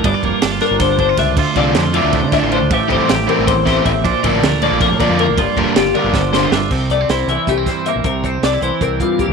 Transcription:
<<
  \new Staff \with { instrumentName = "Clean electric guitar" } { \time 7/8 \key c \mixolydian \tempo 4 = 158 d''8 bes'8 g'8 bes'8 c''8 c''8 e''8 | c''8 d''8 c''8 e''8 c''8 e''8 c''8 | e''8 c''8 g'8 bes'8 c''8 c''8 e''8 | c''8 d''8 bes'8 d''8 bes'8 d''8 bes'8 |
d''8 bes'8 g'8 bes'8 c''8 c''8 e''8 | c''8 d''8 c''8 e''8 g'8 c''8 e''8 | bes'8 c''8 d''8 c''8 bes'8 f'8 g'8 | }
  \new Staff \with { instrumentName = "Clean electric guitar" } { \time 7/8 \key c \mixolydian << { d'16 f'16 bes8 d'16 f'16 d'4 d'16 f'16 d'8 | f'8 c'8 d'16 f'16 d'4 d'16 f'16 d'8 | g'8 g8 g'8 c'4 g'8 c'8 | d'8 a8 d'8 bes4 d'8 bes8 |
f'8 bes8 f'8 d'4 d'16 f'16 d'8 | r8 a16 c'16 e'4 a16 c'8. bes8 | r8 c'8 d'16 e'8. c'4 bes8 | } \\ { g,2 d4. | d,2 a,4. | a,2 e,4. | bes,2 f,4. |
g,2 d4. | c4. e4 g,4 | c4. e4 g,4 | } >> }
  \new Staff \with { instrumentName = "Overdriven electric guitar" } { \time 7/8 \key c \mixolydian r2. r8 | r8 <d a d' f'>8 r8 <d a d' f'>8 r8 <d a d' f'>8 r8 | r8 <e a c' e'>8 r8 <e a c' e'>8 r8 <e a c' e'>8 r8 | r8 <d f bes d'>8 r8 <d f bes d'>8 r8 <d f bes d'>8 r8 |
r8 <d g bes d'>8 r8 <d g bes d'>8 r8 <d g bes d'>8 r8 | r2. r8 | r2. r8 | }
  \new Staff \with { instrumentName = "Fingered electric bass" } { \clef bass \time 7/8 \key c \mixolydian g,,16 r16 f,,16 r16 g,,8 r16 g,,4~ g,,16 cis,8 | d,16 r16 c,8 f,8. d,8 d8 a,,8 d,16 | a,,16 r16 g,,16 r16 a,,8 r16 a,,4~ a,,16 a,,8 | bes,,16 r16 a,,8 d,8. bes,,8 bes,8 f,8 a,,16 |
g,,16 r16 f,,16 r16 g,,8 r16 g,,4~ g,,16 g,,8 | c,4 c,8 c,16 r16 c,8 r8. bes,,16 | c,4 c,8 c,16 r16 c,8 r8. cis,16 | }
  \new DrumStaff \with { instrumentName = "Drums" } \drummode { \time 7/8 <bd cymr>8 <bd cymr>8 <cymr sn>8 <cymr sn>8 <bd cymr sn>8 <bd cymr>8 <bd cymr sn>8 | <cymc bd>8 <bd cymr>8 <cymr sn>8 cymr8 <bd cymr>8 <bd cymr sn>8 cymr8 | <bd cymr>8 <bd cymr>8 <cymr sn>8 cymr8 <bd cymr>8 <bd cymr sn>8 <bd cymr>8 | <bd cymr>8 <bd cymr>8 <cymr sn>8 cymr8 <bd cymr>8 <bd cymr>8 cymr8 |
<bd cymr>8 <bd cymr>8 <cymr sn>8 cymr8 <bd sn>8 sn8 sn8 | <cymc bd>8 <hh bd>8 <hh sn>8 hh8 <hh bd>8 <hh bd sn>8 hh8 | <hh bd>8 <hh bd>8 <hh sn>8 hh8 <hh bd>8 <hh bd>8 <hh bd>8 | }
>>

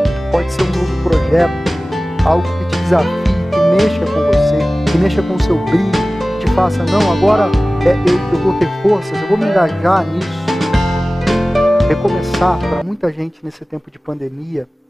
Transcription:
<<
  \new Staff \with { instrumentName = "Pedal steel guitar" } { \time 4/4 \key f \major \tempo 4 = 112 r1 | r1 | r1 | r1 |
r1 | <c'' f''>1 | }
  \new Staff \with { instrumentName = "Resonator guitar played with a steel bar" } { \time 4/4 \key f \major d''8 c''4. c''8 g'4 a'8~ | a'8 c''4 c''4 d''4 d''8~ | d''8 c''4. a'8 g'8 a'8 c''8 | b'4 a'8 g'4 g'4 a'8~ |
a'8. g'16 g'8 e'2 <c' a'>8~ | <c' a'>8 r16. b'32 <f' c''>8 <f' d''>8 <f' c''>8 <c' a'>4 <d' bes'>8 | }
  \new Staff \with { instrumentName = "Steel-string acoustic guitar" } { \time 4/4 \key f \major << { g'8 e'8 f'16 g'16 c'4 e'4. | c'8 c'8 a'8 a4 a'8 a8 c'8 | f'8 d'8 f'8 a4 f'8 a8 d'8 | g'8 c'16 d'16 g'8 b4 d'8 b8 d'8 |
g'8 e'8 e'8 c'4 c'8 c'8 e'8 | r4. f'8 f'8 f'4. | } \\ { c4 e4 g,4 d8 e8 | f,4 f4 c4 r4 | d4 f4 a,4 f4 | g,4 g4 d4 g4 |
c4 e4 g,4 e4 | f,4 a4 f,4. f,8 | } >> }
  \new Staff \with { instrumentName = "Upright bass" } { \clef bass \time 4/4 \key f \major c,4 c,4 d,4 e,4 | f,2 f,4 e,4 | d,2 bes,,4 a,,4 | g,,2 a,,4 b,,4 |
r1 | f,,2 c,2 | }
  \new DrumStaff \with { instrumentName = "Drums" } \drummode { \time 4/4 <hh bd>8 hh8 <hh sn>8 hh8 <hh bd>8 hh8 <hh sn>8 hh8 | <hh bd>8 hh8 <hh sn>8 hh8 <hh bd>8 hh8 <hh sn>8 hh8 | <hh bd>8 hh8 <hh sn>8 hh8 <hh bd>8 hh8 <hh sn>8 hh8 | <hh bd>8 hh8 <hh sn>8 hh8 <hh bd>8 hh8 <hh sn>8 hh8 |
r4 r4 r4 sn8 sn16 sn16 | <cymc bd>4 sn4 <hho bd>4 sn4 | }
>>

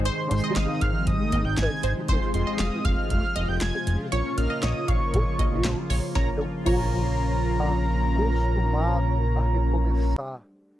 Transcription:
<<
  \new Staff \with { instrumentName = "Analog synth lead" } { \time 4/4 \key bes \minor \tempo 4 = 118 c'''8 c'''8 ees'''8 f'''8 ees'''8. g'''16 aes'''8. r16 | c'''8 c'''8 ees'''8 f'''8 f'''8. g'''16 aes'''8. r16 | des'''8 f'''8 ees'''8 des'''4. r4 | bes''16 r8. bes''2.~ |
bes''1 | }
  \new Staff \with { instrumentName = "Synth pluck" } { \time 4/4 \key bes \minor c''8 r16 ees''16 f''8 f''16 r8. ees''8 r8 c''16 r16 | c''8 r16 ees''16 f''8 f''16 r8. ees''8. r8. | des''8 r16 ees''16 des''8 f''16 r8. ees''8 r8 des''16 r16 | des''8 r8 des''2 r4 |
r1 | }
  \new Staff \with { instrumentName = "Analog polysynth" } { \time 4/4 \key bes \minor <aes c' ees' aes' c''>8 <aes c' ees' aes' c''>4. r2 | <aes c' f' aes' c''>8 <aes c' f' aes' ees''>4. r2 | <bes des' f' bes' des''>8 <bes des' f' bes' ees''>4. r2 | <des' f' bes' des''>8 r8 <des' f' bes' des''>2.~ |
<des' f' bes' des''>1 | }
  \new Staff \with { instrumentName = "Analog synth pad" } { \clef bass \time 4/4 \key bes \minor << { <ees ees'>1 | <f f'>1~ | <f f'>1 | <des f bes f'>1~ |
<des f bes f'>1 | } \\ { <c aes>1~ | <c aes>1 | <des bes>1 | r1 |
r1 | } >> }
  \new Staff \with { instrumentName = "Analog synth bass" } { \clef bass \time 4/4 \key bes \minor aes,,16 r16 aes,,16 r16 aes,,16 r16 aes,,16 r16 aes,,16 r16 aes,,16 aes,,16 aes,,16 r16 aes,,16 r16 | f,,16 r16 f,,16 r16 f,,16 r16 f,,16 r16 f,,16 r16 f,,16 f,,16 f,,16 r16 f,,16 r16 | bes,,16 r16 bes,,16 r16 bes,,16 r16 bes,,16 r16 bes,,16 r16 bes,,16 bes,,16 bes,,16 r16 bes,,16 r16 | bes,,16 r8. bes,,2.~ |
bes,,1 | }
  \new DrumStaff \with { instrumentName = "Drums" } \drummode { \time 4/4 hh8 hh8 <hc hh sn>8 <hh bd>8 <hh bd>8 <hh bd>8 <hc hh sn>8 hh8 | <hh bd>8 hh8 <hc hh sn>8 <hh bd>8 <hh bd>8 hh8 <hc hh sn>8 hh8 | hh8 hh8 <hc hh sn>8 <hh bd>8 <hh bd>8 <hh bd>8 <hc hh sn>8 hho8 | <bd sn>4 <cymc bd>4 r4 r4 |
r4 r4 r4 r4 | }
>>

